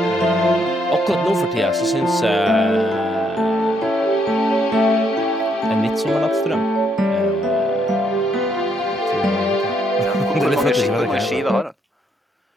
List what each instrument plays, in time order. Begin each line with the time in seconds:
Already playing: string section F4 C5
0.00 marimba A4
0.21 grand piano F3, vibraphone E5
0.44 marimba F4
0.66 grand piano C4, vibraphone F5
0.89 marimba C5
1.12 grand piano F3, vibraphone A5
1.34 marimba F4
1.56 grand piano C4, vibraphone D5
1.79 marimba E4
2.01 grand piano F3, vibraphone A5
2.24 marimba A4
2.46 grand piano A3, string section C#4 G4, vibraphone E5
2.69 marimba A4
2.92 grand piano E4, vibraphone G5
3.14 marimba E5
3.37 grand piano A3, vibraphone A5
3.59 marimba A4
3.81 grand piano E4, vibraphone C#5
4.04 marimba G4
4.27 grand piano A3, vibraphone A5
4.50 marimba C#5
4.72 grand piano A3, vibraphone E5
4.95 marimba A4
5.17 grand piano E4, vibraphone G5
5.40 marimba E5
5.62 grand piano A3, vibraphone A5
5.85 marimba A4
6.07 grand piano E4, vibraphone C#5
6.30 marimba G4
6.53 grand piano A3, vibraphone A5
6.75 marimba C#5
6.98 grand piano G3, string section F4 G4, vibraphone D5
7.20 marimba G4
7.43 grand piano B3, vibraphone E5
7.66 marimba B4
7.88 grand piano G3, vibraphone F5
8.11 marimba G4
8.34 grand piano B3, vibraphone B4
8.56 marimba F4
8.79 vibraphone F5
9.01 marimba A4
9.23 grand piano G3, vibraphone D5
9.46 marimba G4
9.69 grand piano B3, vibraphone E5
9.91 marimba B4
10.14 grand piano G3, vibraphone F5
10.36 marimba G4
10.59 grand piano B3, vibraphone B4
10.81 marimba F4
11.05 vibraphone F5
11.26 marimba A4
11.49 grand piano G3, string section E4 A#4, vibraphone C5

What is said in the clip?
Eh, akkurat nå for tida så syns jeg En midtsommernattsdrøm eh, ja. tror det er det han heter. Ja. Hvor, hvor mange skiver har han?